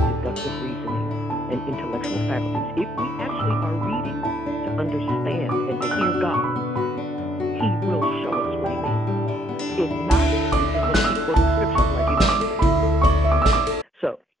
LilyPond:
<<
  \new Staff \with { instrumentName = "Upright piano" } { \time 3/4 \key d \major \tempo 4 = 143 a''2 b''4 | a''4. r4. | a''4 cis'''8. d'''16 e'''16 d'''8. | b''16 a''8. a''4. r8 |
b''4 d'''8. e'''16 fis'''16 e'''8. | cis'''16 b''8. b''4. r8 | a''4 cis'''8. d'''16~ \tuplet 3/2 { d'''8. g''8 g''16 } | a''2~ a''8 r8 |
a''4 d'''8. e'''16 fis'''16 e'''8. | a''4 cis'''8. d'''16 e'''16 d'''8. | b''4 cis'''8. d'''16 e'''16 d'''8. | }
  \new Staff \with { instrumentName = "Handpan" } { \time 3/4 \key d \major r2. | r2. | r2. | r2. |
r2. | r2. | r2. | r2. |
e'8 a'8 d''8 e''8 d''8 a'8 | e'8 a'8 d''8 e''8 d''8 a'8 | e'8 a'8 d''8 e''8 d''8 a'8 | }
  \new Staff \with { instrumentName = "Steel-string acoustic guitar" } { \time 3/4 \key d \major << { r8 g16 a16 e'8 d'4 e'8~ | e'8 a8 e'8 b16 d'8. e'8~ | e'8 a8 e'8 d'4 e'8~ | e'8 a8 e'8 d'4 e'8 |
r8 b8 fis'8 b16 d'8. fis'8 | r8 b8 fis'8 d'4 fis'8 | r8 g8 e'8 d'4 e'8~ | e'8 g8 e'8 b16 d'8. e'8~ |
e'2. | r2. | r2. | } \\ { d,4 d4 a,4 | d,4 d4 a,4 | d,4 d4 a,4 | d,4 d4 a,4 |
b,4 d4 fis,4 | b,4 d4 fis,4 | a,4 d4 e,4 | a,4 d4 e,4 |
r2. | r2. | r2. | } >> }
  \new Staff \with { instrumentName = "Upright bass" } { \clef bass \time 3/4 \key d \major r2. | r2. | r2. | r2. |
r2. | r2. | r2. | r2. |
d,2 r4 | d,2 r4 | d,2 r4 | }
  \new DrumStaff \with { instrumentName = "Drums" } \drummode { \time 3/4 r4 r4 r4 | r4 r4 r4 | r4 r4 r4 | r4 r4 r4 |
r4 r4 r4 | r4 r4 r4 | r4 r4 r4 | r4 r4 r4 |
<cymc bd>4 <bd cymr>4 <bd cymr sn>8 cymr8 | <bd cymr>4 <bd cymr>4 <bd cymr sn>8 cymr8 | <bd cymr>4 <bd cymr>4 <bd cymr sn>8 cymr8 | }
>>